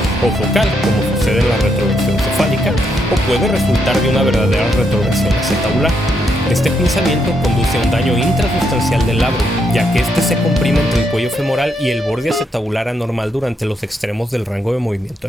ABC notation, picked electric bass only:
X:1
M:4/4
L:1/8
Q:1/4=154
K:none
V:1 name="Picked electric bass" clef=bass
C,,,2 C,,,2 C,,, C,,, C,,,2 | C,,, C,, C,,, C,,, C,,, E,,, _D,,, _B,,, | C,,,2 C,,,2 C,,, C,,, C,,,2 | C,,, C,, C,,, C,,, E,,, G,,, _A,,, G,,, |
F,,,2 F,,,2 F,,, F,,, F,,,2 | F,,, F,, F,,, F,,, F,,, F,,, F,,, A,,, | _B,,,2 B,,,2 B,,, B,,, B,,,2 | z8 |]